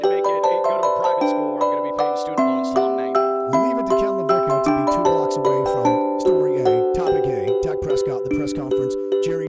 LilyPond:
\new Staff \with { instrumentName = "Music box" } { \time 6/8 \key g \major \tempo 4. = 51 << { <b' g''>16 <d'' b''>16 <c'' a''>16 <e'' c'''>16 <d'' b''>16 <c'' a''>16 <b' g''>8 <d'' b''>8 <fis'' d'''>8 | <e'' c'''>8 <fis'' d'''>8 <g'' e'''>8 <e'' b''>8 <e'' c'''>8 <g'' e'''>16 <e'' c'''>16 | <g'' d'''>16 <d'' b''>16 <c'' a''>8 <d'' b''>16 <b' g''>16 <c'' a''>4 <a' fis''>8 | <b' g''>2~ <b' g''>8 r8 | } \\ { g'8 <b' d''>8 b'8 d'8 b'8 <b' d''>8 | c'8 <g' e''>8 <g' e''>8 c'8 g'8 <g' e''>8 | d'8 <g' b'>8 <g' b'>8 d'8 <fis' c''>8 <fis' c''>8 | g'8 <g' b'>8 <g' b'>8 d'8 <g' b'>8 <g' b'>8 | } >> }